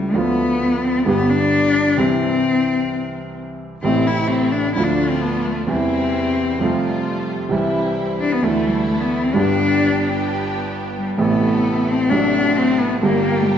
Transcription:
Already playing: C#3 G3 A3 E4
0.12 D2 D3 F3 A3 B3
0.17 F4
0.86 C4
1.04 G1 G2 D3 G3 B3
1.09 G4
1.30 D4
1.96 C2 C3 E3 G3 C4 E4
3.83 A1 A2 C3 E3 A3 C4 E4
4.07 E4
4.27 C4
4.52 D4
4.75 D2 D3 F3 A3 D4 E4 F4
4.79 F4
4.84 D4
5.10 C4
5.22 B3
5.45 A3
5.67 E2 C3 E3 G3 C4 E4
5.71 E4
6.59 F2 C3 F3 G3 A3 F4
6.63 F4
7.49 C2 C3 E3 G3 C4 E4
8.21 D4
8.32 B3
8.41 D2 D3 E3 A3 D4 E4
8.45 E4
8.67 G3
8.89 A3
9.00 B3
9.24 C4
9.33 G1 G2 D3 G3 B3 D4 G4
10.97 G3
11.17 A1 A2 C3 E3 A3 B3 E4 A4
11.21 E4
11.89 C4
12.09 A1 A2 C3 F#3 A3 C4 D4 F#4
12.13 D4
12.57 C4
12.78 B3
13.01 G1 G2 D3 G3 A#3 D4 G4
13.48 G3

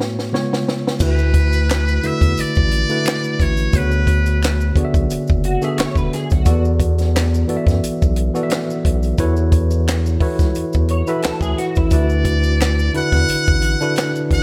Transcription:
Already playing: A2 A3 B3 F#4 C#5
0.01 snare
0.19 snare
0.32 C#3 G#3 B3 F4 C#5, snare
0.53 snare
0.69 snare
0.87 snare
1.00 D2 D3 A3 E4 F#4 B4, kick, crash, maracas
1.05 B4
1.18 maracas
1.34 kick, closed hi-hat, maracas
1.53 closed hi-hat, maracas
1.70 finger snap, snare, clap, closed hi-hat, maracas
1.88 maracas
2.03 E2 D3 A3 E4 F#4 B4 E5, closed hi-hat
2.21 E2, kick, closed hi-hat, maracas
2.37 A1 D5, closed hi-hat, maracas
2.55 A1, kick, maracas
2.71 closed hi-hat
2.89 D3 A3 E4 F#4 B4, closed hi-hat, maracas
3.05 finger snap, snare, clap, closed hi-hat, maracas
3.24 maracas
3.40 A1 C#5, kick, snare, closed hi-hat
3.57 closed hi-hat, maracas
3.73 D2 C#3 B3 F#4 G#4 B4 C#5, kick, closed hi-hat, maracas
3.80 D3
3.92 maracas
4.07 kick, closed hi-hat, maracas
4.26 closed hi-hat, maracas
4.43 finger snap, snare, clap, closed hi-hat, maracas
4.61 maracas
4.76 B1 D3 B3 F#4 G#4 D5, kick, closed hi-hat
4.85 E5
4.94 B1, kick, closed hi-hat, maracas
5.10 F#1, closed hi-hat, maracas
5.28 F#1, kick, maracas
5.44 F#4, closed hi-hat
5.62 D3 B3 F#4 G#4 E5, closed hi-hat, maracas
5.78 E1 C#5, finger snap, snare, clap, closed hi-hat, maracas
5.95 E1 B4, kick, maracas
6.13 G#4, snare, closed hi-hat
6.30 B1 F#4, kick, closed hi-hat, maracas
6.45 E2 E3 B3 F#4 A4 D5, kick, closed hi-hat, maracas
6.65 maracas
6.80 kick, closed hi-hat, maracas
6.98 snare, closed hi-hat, maracas
7.16 finger snap, snare, clap, closed hi-hat, maracas
7.34 maracas
7.48 F#2 E3 B3 F#4 A4 D5, closed hi-hat
7.57 E5
7.67 F#2, kick, snare, closed hi-hat, maracas
7.83 B1, closed hi-hat, maracas
8.02 B1, kick, maracas
8.16 closed hi-hat
8.34 E3 B3 F#4 A4 D5, closed hi-hat, maracas
8.43 E5
8.50 finger snap, snare, clap, closed hi-hat, maracas
8.70 maracas
8.85 B1, kick, closed hi-hat
9.03 closed hi-hat, maracas
9.18 E2 E3 E4 F#4 A4 B4 C#5, kick, closed hi-hat, maracas
9.37 maracas
9.52 kick, closed hi-hat, maracas
9.71 maracas
9.88 finger snap, snare, clap, closed hi-hat, maracas
10.06 maracas
10.20 C#2 E3 E4 F#4 A4 B4 C#5, kick, open hi-hat
10.39 C#2, kick, snare, closed hi-hat, maracas
10.55 E2, closed hi-hat, maracas
10.73 E2, kick, maracas
10.88 C#5, closed hi-hat
11.07 E3 E4 F#4 A4 B4 E5, closed hi-hat, maracas
11.22 D2 A4, finger snap, snare, clap, closed hi-hat, maracas
11.41 D2 G#4, kick, maracas
11.58 F#4, snare, closed hi-hat
11.75 A1 E4, kick, maracas
11.91 D2 D3 D4 E4 F#4 B4 D5, kick, closed hi-hat, maracas
12.09 maracas
12.25 kick, closed hi-hat, maracas
12.43 maracas
12.61 finger snap, snare, clap, closed hi-hat, maracas
12.79 maracas
12.94 E2 D3 D4 E4 F#4 B4 F#5, closed hi-hat
13.12 E2, kick, snare, maracas
13.28 A1, closed hi-hat, maracas
13.46 A1, kick, maracas
13.62 closed hi-hat
13.81 D3 D4 E4 F#4 B4, closed hi-hat, maracas
13.96 finger snap, snare, clap, closed hi-hat, maracas
14.15 maracas
14.31 A1 F#5, kick, snare, closed hi-hat

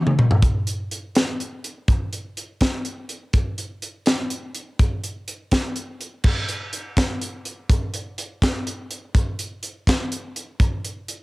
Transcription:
0.07 mid tom
0.19 mid tom
0.31 floor tom
0.42 kick, closed hi-hat
0.67 closed hi-hat
0.91 closed hi-hat
1.15 snare, closed hi-hat
1.40 closed hi-hat
1.64 closed hi-hat
1.88 kick, closed hi-hat
2.13 closed hi-hat
2.37 closed hi-hat
2.61 kick, snare, closed hi-hat
2.85 closed hi-hat
3.09 closed hi-hat
3.33 kick, closed hi-hat
3.58 closed hi-hat
3.82 closed hi-hat
4.06 snare, closed hi-hat
4.30 closed hi-hat
4.55 closed hi-hat
4.79 kick, closed hi-hat
5.04 closed hi-hat
5.28 closed hi-hat
5.51 kick, snare, closed hi-hat
5.76 closed hi-hat
6.01 closed hi-hat
6.24 kick, crash
6.49 closed hi-hat
6.73 closed hi-hat
6.97 kick, snare, closed hi-hat
7.21 closed hi-hat
7.45 closed hi-hat
7.69 kick, closed hi-hat
7.94 closed hi-hat
8.18 closed hi-hat
8.42 kick, snare, closed hi-hat
8.67 closed hi-hat
8.90 closed hi-hat
9.15 kick, closed hi-hat
9.39 closed hi-hat
9.63 closed hi-hat
9.87 kick, snare, closed hi-hat
10.12 closed hi-hat
10.36 closed hi-hat
10.60 kick, closed hi-hat
10.85 closed hi-hat
11.08 closed hi-hat

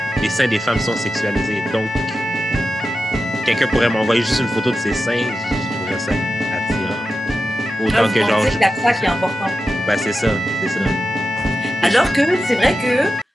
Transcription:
Already playing: A2 A3 C#5
0.07 snare
0.12 E5
0.17 D5, concert bass drum, snare
0.37 snare
0.56 E5
0.66 snare
0.73 E5 F#5, concert bass drum, snare
0.95 snare
1.06 snare
1.15 C#5, snare
1.26 snare
1.35 A4, concert bass drum, snare
1.66 C#5, snare
1.70 B4
1.75 A4
1.85 snare
1.95 concert bass drum, snare
2.11 G4 A4, snare
2.34 snare
2.54 C#5, concert bass drum, snare
2.74 snare
2.80 F#5, snare
2.85 E5
2.95 F#5
3.04 snare
3.14 E5, concert bass drum, snare
3.34 snare
3.43 D5, snare
3.53 C#5, snare
3.63 snare
3.70 E5, concert bass drum, snare
3.74 C#5
3.90 A4 E5
4.02 snare
4.08 C#5
4.14 B4
4.22 C#5, snare
4.32 B4, concert bass drum, snare
4.52 snare
4.72 C#5, snare
4.89 E5, concert bass drum, snare
4.93 D5
5.11 snare
5.21 snare
5.29 E5 F#5
5.40 F#5, snare
5.51 E5, concert bass drum, snare
5.71 snare
5.81 snare
5.87 F#5, snare
5.92 C#5
6.01 snare
6.08 A4 E5, concert bass drum, snare
6.40 snare
6.61 snare
6.70 B4, concert bass drum, snare
6.90 snare
7.06 E5, snare
7.10 C#5
7.29 D5, concert bass drum, snare
7.49 snare
7.59 snare
7.66 C#5 E5
7.79 snare
7.86 E5, concert bass drum, snare
7.91 B4
8.08 snare
8.18 snare
8.28 A4, snare
8.38 snare
8.45 B4, concert bass drum, snare
8.50 A4
8.68 snare
8.77 snare
8.98 snare
9.03 B4 C#5
9.07 concert bass drum, snare
9.27 snare
9.46 C#5, snare
9.59 E5
9.67 D5, concert bass drum, snare
9.87 snare
9.97 snare
10.02 E5 F#5
10.15 G#5, snare
10.19 F#5
10.25 E5, concert bass drum, snare
10.47 snare
10.66 C#5, snare
10.76 snare
10.85 A4, concert bass drum, snare
11.15 snare
11.45 concert bass drum, snare
11.65 snare
11.85 snare
12.04 C#5, concert bass drum, snare
12.24 snare
12.31 E5 F#5, snare
12.43 F#5
12.54 snare
12.60 E5 G#5
12.64 concert bass drum, snare
12.84 snare
12.90 D5 F#5
12.94 snare
13.03 C#5, snare
13.14 snare

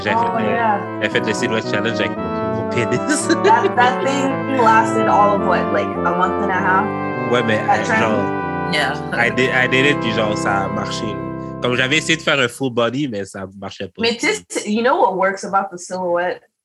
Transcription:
0.05 A2 F#3 F#4 A4
0.32 B2
0.57 A2 A3 C5
0.85 E4
1.11 B2 F#3 D#4 B4
1.38 C3 E4
1.63 B2 F#3 D#4 D#5
1.91 A2 D#4
2.16 E2 A3 E4 E5
2.42 F#2
2.69 G2 D4 E5
2.96 G3 E4
3.21 A2 F#3 F#4 D5
3.50 G3
3.75 A2 F#3 A4 C5
4.02 B2 F#3
4.29 A2 E3 E4 C5
4.56 D3
4.82 C3 E5
5.10 G2 E3
5.37 F2 A3 F4 D5
5.67 G2
5.94 F2 F3 A4 D5
6.24 F2
6.53 G2 E3 G4 C5
6.83 D3
7.13 B2 G4
7.46 A2
7.76 G2 E3 B4
8.10 D3
8.42 F2 D3
8.77 E2
9.12 C2 E3 E4 C5

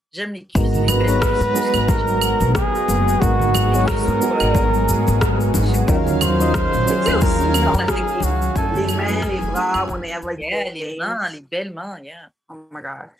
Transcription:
0.55 G#1 G#3 B3 D#4 F#4 A#4 A#5, kick, shaker
0.74 low conga, shaker
0.88 B4, high conga, claves, shaker
1.07 G#3 B3 D#4 F#4 C#5, shaker
1.22 kick, cross-stick, shaker
1.41 G#2, high conga, shaker
1.53 G#3 B3 D#4 F#4 G#4, shaker
1.74 G#1, claves, shaker
1.88 A#4, kick, high conga, shaker
2.08 shaker
2.21 claves, shaker
2.40 B1, high conga, shaker
2.55 G#4, kick, cross-stick, shaker
2.75 shaker
2.88 F#1, high conga, shaker
3.08 shaker
3.21 G#1 G#3 B3 D#4 F#4 G#4 A#4, kick, shaker
3.40 low conga, shaker
3.54 high conga, claves, shaker
3.73 G#3 B3 D#4 F#4 C#5, shaker
3.87 A#4, kick, cross-stick, shaker
4.07 G#2, high conga, shaker
4.20 G#3 B3 D#4 F#4, shaker
4.24 G#4
4.40 G#1, claves, shaker
4.54 kick, high conga, shaker
4.74 shaker
4.89 G#2, shaker
5.07 G#1, high conga, shaker
5.21 kick, cross-stick, shaker
5.41 shaker
5.54 G#1, high conga, shaker
5.74 shaker
5.87 D#2 D#3 F#3 C#4 D#4 F4 A#4 F5, kick, shaker
6.07 low conga, shaker
6.21 C5, high conga, claves, shaker
6.40 F#3 C#4 D#4 F4 D#5, shaker
6.54 kick, cross-stick, shaker
6.73 A#1, high conga, shaker
6.86 F#3 C#4 D#4 F4, shaker
6.90 G#4
7.06 D#2, claves, shaker
7.21 A#4, kick, high conga, shaker
7.40 shaker
7.54 claves, shaker
7.73 F#2, high conga, shaker
7.88 G#4, kick, cross-stick, shaker
8.08 shaker
8.20 C#2 F#4, high conga, shaker
8.42 shaker
8.55 F#2 F#3 A3 C#4 E4 A4 G#5, kick, shaker
8.74 low conga, shaker
8.88 G#4, high conga, claves, shaker
9.07 F#3 A3 C#4 E4 B4, shaker
9.22 kick, cross-stick, shaker
9.41 F#1, high conga, shaker
9.54 F#3 A3 C#4 E4 F#4, shaker
9.74 F#2, claves, shaker
9.88 F#1, kick, high conga, shaker
10.08 shaker
10.22 E2, shaker
10.40 C#2, high conga, shaker
10.55 kick, cross-stick, shaker
10.75 shaker
10.88 F#3 A3 C#4 E4 G#4, high conga, shaker
11.08 shaker

